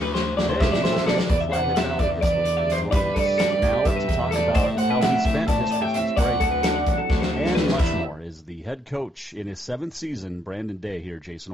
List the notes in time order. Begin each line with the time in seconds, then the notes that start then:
Already playing: D2
0.02 B4
0.14 C5, snare
0.36 D2 D5, snare
0.49 C5
0.60 D2 E5, kick, snare
0.72 D5, snare
0.83 D3 C5, snare
0.96 snare
1.07 A4 D5, snare
1.18 D5, snare
1.29 E2 E4 B4 D5, kick, closed hi-hat
1.41 G4 E5
1.52 E2 D4 C5 F#5, closed hi-hat
1.64 B4
1.75 E4 E5 F#5, snare, closed hi-hat
1.98 E2 E3 D5 E5, kick, closed hi-hat
2.21 E2 E4 D5, kick, closed hi-hat
2.33 B4
2.44 E4 D5, closed hi-hat
2.57 G4 E5
2.69 D4 C5, snare, closed hi-hat
2.91 G2 E4 B4 D5, kick, closed hi-hat
3.15 G2 A3 A4 D5, kick, closed hi-hat
3.26 B4
3.38 B3 A4 D5, snare, closed hi-hat
3.50 D5
3.62 D2 G3, kick, closed hi-hat
3.73 G4
3.85 G2 B3 E5, kick, closed hi-hat
3.96 B4
4.08 E2 E4 G4, kick, closed hi-hat
4.31 A3 A4 D5, snare, closed hi-hat
4.55 A2 G4 C5 D5, kick, closed hi-hat
4.67 E5
4.77 A2 A3 C5 F#5, closed hi-hat
4.90 C4 B4
5.01 E4 E5 F#5, snare, closed hi-hat
5.25 A2 E3 E5, kick, snare, closed hi-hat
5.48 A2 E4 D5 A5, kick, snare, closed hi-hat
5.60 C5
5.71 G4 D5, closed hi-hat
5.82 E5 G5
5.94 C4 E5, closed hi-hat
6.17 D2 D3 F#3 C4 D4 F#4 D5 F#5, kick, closed hi-hat
6.40 D2 C4 A4, kick, closed hi-hat
6.51 B4
6.63 D4 A4, snare, closed hi-hat
6.75 D5
6.86 A1 F#3, kick, closed hi-hat
6.98 A4
7.10 D2 D4, kick, snare
7.21 C5, snare
7.32 D2 F#4 A4
7.46 snare
7.55 A3 B4, snare
7.68 C4, snare
7.78 E2 E3 D4 E4 E5, kick, crash
7.84 G4